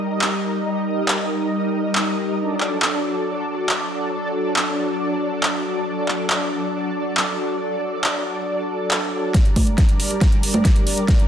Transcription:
0.10 analog synth pad G3 D#4 A#4 D#5
0.21 clap
0.32 analog synth pad G3 D#4 A#4 D#5
0.43 analog synth pad G3 D#4 A#4 D#5
0.65 analog synth pad G3 D#4 A#4 D#5
0.87 analog synth pad G3 D#4 A#4 D#5
1.08 analog synth pad G3 D#4 A#4 D#5, clap
1.19 analog synth pad G3 D#4 A#4 D#5
1.30 analog synth pad G3 D#4 A#4 D#5
1.52 analog synth pad G3 D#4 A#4 D#5
1.74 analog synth pad G3 D#4 A#4 D#5
1.84 analog synth pad G3 D#4 A#4 D#5
1.95 clap
2.06 analog synth pad G3 D#4 A#4 D#5
2.17 analog synth pad G3 D#4 A#4 D#5
2.39 analog synth pad F#3 D4 A4 D5
2.60 analog synth pad F#3 D4 A4 D5, clap
2.82 analog synth pad F#3 D4 A4 D5, clap
2.93 analog synth pad F#3 D4 A4 D5
3.04 analog synth pad F#3 D4 A4 D5
3.25 analog synth pad F#3 D4 A4 D5
3.47 analog synth pad F#3 D4 A4 D5
3.58 analog synth pad F#3 D4 A4 D5
3.69 clap
3.80 analog synth pad F#3 D4 A4 D5
3.91 analog synth pad F#3 D4 A4 D5
4.13 analog synth pad F#3 D4 A4 D5
4.34 analog synth pad F#3 D4 A4 D5
4.56 analog synth pad F#3 D4 A4 D5, clap
4.67 analog synth pad F#3 D4 A4 D5
4.78 analog synth pad F#3 D4 A4 D5
4.99 analog synth pad F#3 D4 A4 D5
5.21 analog synth pad F#3 D4 A4 D5
5.32 analog synth pad F#3 D4 A4 D5
5.43 clap
5.54 analog synth pad F#3 D4 A4 D5
5.65 analog synth pad F#3 D4 A4 D5
5.87 analog synth pad F#3 D4 A4 D5
6.08 analog synth pad F#3 D4 A4 D5, clap
6.30 analog synth pad F#3 D4 A4 D5, clap
6.41 analog synth pad F#3 D4 A4 D5
6.52 analog synth pad F#3 D4 A4 D5
6.74 analog synth pad F#3 D4 A4 D5
6.96 analog synth pad F#3 D4 A4 D5
7.06 analog synth pad F#3 D4 A4 D5
7.17 clap
7.28 analog synth pad F#3 D4 A4 D5
7.39 analog synth pad F#3 D4 A4 D5
7.61 analog synth pad F#3 D4 A4 D5
7.82 analog synth pad F#3 D4 A4 D5
8.04 analog synth pad F#3 D4 A4 D5, clap
8.15 analog synth pad F#3 D4 A4 D5
8.26 analog synth pad F#3 D4 A4 D5
8.47 analog synth pad F#3 D4 A4 D5
8.69 analog synth pad F#3 D4 A4 D5
8.80 analog synth pad F#3 D4 A4 D5
8.91 clap
9.02 analog synth pad F#3 D4 A4 D5
9.13 analog synth pad F#3 D4 A4 D5
9.34 analog synth pad G3 D4 A#4 D5, kick, snare, closed hi-hat
9.45 closed hi-hat
9.56 analog synth pad G3 D4 A#4 D5, kick, open hi-hat, high conga
9.67 closed hi-hat
9.78 analog synth pad G3 D4 A#4 D5, kick, snare, closed hi-hat
9.89 analog synth pad G3 D4 A#4 D5, closed hi-hat
10.00 analog synth pad G3 D4 A#4 D5, open hi-hat
10.11 closed hi-hat
10.21 analog synth pad G3 D4 A#4 D5, kick, snare, closed hi-hat
10.32 closed hi-hat
10.43 analog synth pad G3 D4 A#4 D5, open hi-hat
10.54 analog synth pad G3 D4 A#4 D5, closed hi-hat, high conga
10.65 kick, snare, closed hi-hat
10.76 analog synth pad G3 D4 A#4 D5, closed hi-hat
10.87 analog synth pad G3 D4 A#4 D5, open hi-hat
10.98 closed hi-hat
11.08 analog synth pad G3 D4 A#4 D5, kick, snare, closed hi-hat
11.19 closed hi-hat

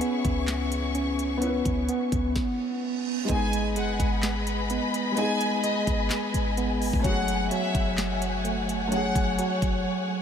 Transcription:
Already playing: grand piano B3 C#4 E4 G#4, tine electric piano C#4, string section G#4 C#5 E5 C#6
0.01 tine electric piano B3, closed hi-hat
0.25 808-style bass C#2, kick, closed hi-hat
0.48 snare, clap, closed hi-hat
0.72 closed hi-hat
0.95 tine electric piano C#4, closed hi-hat
1.19 closed hi-hat
1.37 grand piano B3 C#4
1.42 tine electric piano B3, grand piano E4, closed hi-hat
1.47 grand piano B4
1.65 808-style bass C#2, kick, closed hi-hat
1.89 tine electric piano B3, closed hi-hat
2.12 808-style bass C#2, kick, closed hi-hat
2.36 kick, snare, reverse cymbal
3.25 grand piano G#3 B3
3.29 808-style bass G#1, tine electric piano G#3, grand piano D#4, string section B4 D#5 G#5 B5, violin section G#5, kick, closed hi-hat
3.34 grand piano G#4
3.53 closed hi-hat
3.76 808-style bass F#1, tine electric piano G#3, violin section F#5, closed hi-hat
4.00 808-style bass G#1, kick, closed hi-hat
4.23 snare, clap, closed hi-hat
4.47 closed hi-hat
4.70 tine electric piano B3, closed hi-hat
4.94 closed hi-hat
5.12 grand piano G#3 B3
5.17 tine electric piano G#3, grand piano D#4, violin section G#5, closed hi-hat
5.21 grand piano G#4
5.41 closed hi-hat
5.63 tine electric piano G#3, violin section D#5, closed hi-hat
5.87 808-style bass G#1, kick, closed hi-hat
6.10 snare, clap, closed hi-hat
6.34 808-style bass G#1, closed hi-hat
6.57 tine electric piano B3, closed hi-hat
6.82 open hi-hat
6.93 808-style bass G#1, kick
6.99 grand piano A3 C#4
7.04 808-style bass F#1, tine electric piano F#3, grand piano F#4, string section C#5 F#5, violin section F#5, kick, closed hi-hat
7.09 grand piano G#4
7.28 closed hi-hat
7.51 tine electric piano F#3, violin section E5, closed hi-hat
7.75 808-style bass F#1, kick, closed hi-hat
7.98 snare, clap, closed hi-hat
8.22 closed hi-hat
8.45 tine electric piano A3, closed hi-hat
8.69 closed hi-hat
8.87 grand piano A3 C#4
8.92 tine electric piano F#3, grand piano F#4, violin section F#5, closed hi-hat
8.97 grand piano G#4
9.15 808-style bass F#1, kick, closed hi-hat
9.38 tine electric piano F#3, violin section C#5, closed hi-hat
9.62 808-style bass F#1, kick, closed hi-hat

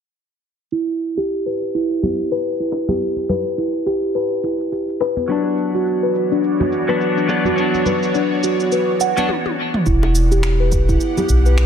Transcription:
0.72 steel tongue drum E4, shaker
1.01 shaker
1.17 steel tongue drum G4, high bongo, shaker
1.29 shaker
1.46 steel tongue drum B4
1.58 shaker
1.75 steel tongue drum E4, shaker
1.86 shaker
2.03 steel tongue drum G4, high conga, low conga
2.15 shaker
2.32 steel tongue drum B4, shaker
2.44 shaker
2.60 steel tongue drum E4, shaker
2.72 high bongo, shaker
2.88 steel tongue drum G4, high conga, low conga, shaker
3.00 shaker
3.16 high conga
3.29 steel tongue drum B4, low conga, shaker
3.46 shaker
3.58 steel tongue drum E4, shaker
3.86 steel tongue drum G4, shaker
4.03 shaker
4.15 steel tongue drum B4, shaker
4.43 steel tongue drum E4, shaker
4.60 shaker
4.72 steel tongue drum G4, shaker
4.89 shaker
5.01 steel tongue drum B4, high bongo, shaker
5.17 high conga, shaker
5.28 synth drone E3 B3 F#4 C#5 D5, clean electric guitar F#3 B3 D4, steel tongue drum D4, shaker
5.58 shaker
5.75 steel tongue drum F#4, high bongo, shaker
5.87 shaker
6.03 steel tongue drum B4
6.15 shaker
6.32 steel tongue drum D4, shaker
6.44 shaker
6.60 steel tongue drum F#4, high conga, low conga
6.72 shaker
6.88 clean electric guitar F#3 B3 D4, steel tongue drum B4, shaker
7.01 shaker
7.17 steel tongue drum D4, shaker
7.28 clean electric guitar F#3 B3 D4, high bongo, shaker
7.45 steel tongue drum F#4, high conga, low conga, shaker
7.56 clean electric guitar F#3 B3 D4, shaker
7.74 high conga, shaker
7.86 steel tongue drum B4, low conga, shaker
8.03 shaker
8.15 steel tongue drum D4, shaker
8.44 steel tongue drum F#4, shaker
8.60 shaker
8.72 steel tongue drum B4, shaker
9.00 steel tongue drum F#5, shaker
9.17 clean electric guitar F#3 B3 D4, high conga, shaker
9.29 high tom
9.46 high tom
9.74 mid tom
9.86 analog synth bass E1, synth drone E3 B3 G4 F#5, steel tongue drum E4, kick, shaker
10.03 high bongo
10.15 shaker
10.32 steel tongue drum G4, shaker
10.43 finger snap, shaker
10.60 steel tongue drum B4
10.72 kick, shaker
10.89 steel tongue drum E4, kick, shaker
11.01 shaker
11.17 steel tongue drum G4, high conga, low conga, shaker
11.29 analog synth bass B1, kick, shaker
11.46 steel tongue drum B4, shaker
11.58 finger snap, shaker

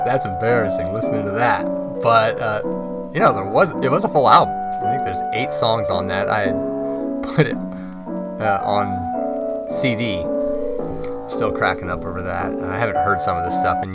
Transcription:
Already playing: grand piano D2, vibraphone F#5
0.48 grand piano F#3 C#4 D4 E4, vibraphone E5
1.02 grand piano A1 C#3, vibraphone D5
1.57 grand piano F#3 C#4 D4 E4
1.95 vibraphone B4
2.10 grand piano D2
2.63 grand piano F#3 B3 C4 D4 E4
3.19 grand piano A1 A2
3.72 grand piano F#3 B3 C4 D4 E4
4.14 vibraphone D5
4.25 grand piano G2
4.30 vibraphone F#5
4.81 grand piano G3 A3 B3 F#4, vibraphone F#5
5.35 grand piano D2, vibraphone D5
5.74 vibraphone D5
5.90 grand piano G3 A3 B3 F#4
6.27 vibraphone E5
6.45 grand piano C#2 C#3
6.98 grand piano B3 C#4 E4
7.52 grand piano F#2
8.06 grand piano F#3 A#3 D4 E4
8.44 vibraphone G5
8.60 grand piano B1 B2, vibraphone F#5
9.13 grand piano A3 B3 C#4 D4, vibraphone E5
9.67 grand piano F#1, vibraphone D5
10.24 grand piano A3 B3 C#4 D4
10.53 vibraphone A#4
10.60 vibraphone B4
10.79 grand piano A1
11.31 grand piano A3 B3 C#4 G4
11.85 grand piano E1
12.40 grand piano A3 B3 C#4 G4
12.79 vibraphone D5
12.95 grand piano D2, vibraphone F#5
13.47 grand piano F#3 C#4 D4 E4, vibraphone F#5

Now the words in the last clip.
that's embarrassing listening to that. But uh, you know, there was it was a full album. I think there's eight songs on that. I had put it uh, on CD. Still cracking up over that. I haven't heard some of this stuff in